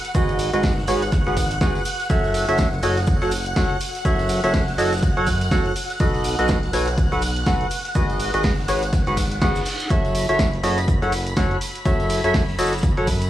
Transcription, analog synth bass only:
0.15 0.51 G#1 medium
0.53 0.86 G#1 loud
0.88 1.24 G#1 loud
1.27 1.59 G#1 medium
1.61 1.79 G#1 medium
2.10 2.46 F#1 medium
2.49 2.81 F#1 loud
2.83 3.19 F#1 loud
3.22 3.54 F#1 medium
3.56 3.75 F#1 loud
4.05 4.41 F#1 medium
4.44 4.76 F#1 loud
4.78 5.14 F#1 medium
5.17 5.49 F#2 medium
5.51 5.70 F#1 loud
6.00 6.36 B1 medium
6.39 6.71 B1 loud
6.73 7.09 B1 loud
7.12 7.44 B1 loud
7.46 7.65 B1 loud
7.95 8.31 G#1 medium
8.34 8.66 G#1 loud
8.68 9.04 G#1 loud
9.07 9.40 G#1 medium
9.42 9.60 G#1 medium
9.90 10.26 F#1 medium
10.29 10.62 F#1 loud
10.64 10.99 F#1 loud
11.02 11.35 F#1 loud
11.37 11.55 F#1 loud
11.85 12.21 F#1 medium
12.24 12.57 F#1 loud
12.59 12.94 F#1 loud
12.97 13.30 F#2 medium

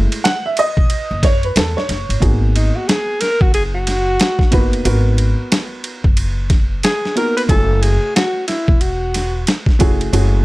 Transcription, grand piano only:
0.00 0.37 G#3 medium
0.00 0.37 A3 soft
0.00 0.38 E4 medium
0.24 0.45 F#5 loud
0.46 0.57 E5 loud
0.59 1.20 D#5 loud
1.24 1.45 C#5 loud
1.44 1.57 B4 medium
1.57 1.77 A4 medium
1.77 2.19 C#5 medium
2.20 3.38 A#3 medium
2.20 3.39 B3 medium
2.20 3.39 D#4 medium
2.20 3.39 F#4 medium
2.20 3.39 G#4 medium
4.51 4.81 A#3 medium
4.51 4.82 B3 medium
4.51 4.82 D#4 medium
4.51 4.82 F#4 medium
4.51 4.82 B4 loud
4.84 6.03 B3 medium
4.84 6.03 D#4 medium
4.84 6.03 F#4 medium
4.84 6.02 A#4 medium
4.84 6.03 B4 medium
7.16 7.45 A#3 medium
7.16 7.45 B3 medium
7.16 7.46 D#4 medium
7.16 7.46 F#4 medium
7.16 7.46 A#4 medium
7.49 7.57 G#3 medium
7.49 8.67 C#4 medium
7.49 8.67 E4 medium
7.49 8.67 F#4 medium
7.49 8.67 G#5 medium
7.56 8.70 A3 medium
9.79 10.09 A3 medium
9.79 10.09 C#4 medium
9.79 10.09 E4 medium
9.79 10.10 F#4 medium
9.79 10.10 G#4 medium
10.12 10.45 A3 medium
10.12 10.45 C#4 medium
10.12 10.45 E4 medium
10.12 10.45 F#4 medium
10.12 10.45 G#4 loud

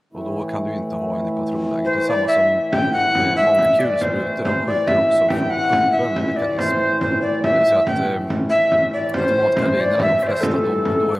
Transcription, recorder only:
1.85 2.06 C5 medium
2.08 2.27 D5 medium
2.28 2.69 E5 medium
2.72 2.92 G5 medium
2.93 3.33 F#5 loud
3.36 3.81 E5 medium
3.79 4.03 D5 medium
4.02 4.44 C5 medium
4.44 4.64 C5 medium
4.67 4.89 D5 medium
4.87 5.30 E5 medium
5.29 5.52 G5 medium
5.50 5.91 F#5 loud
5.92 6.38 E5 medium
6.36 6.60 D5 medium
6.58 7.01 C5 medium
7.01 7.21 C5 medium
7.22 7.42 D5 medium
7.43 7.84 E5 medium
7.86 8.07 G5 medium
8.50 8.90 E5 medium
8.93 9.13 D5 medium
9.15 9.55 C5 medium
9.58 9.82 C5 medium
9.80 10.01 D5 medium
10.02 10.24 E5 medium
10.23 10.29 C5 medium
10.27 10.33 D5 medium
10.31 10.42 C5 medium
10.41 11.15 A4 medium

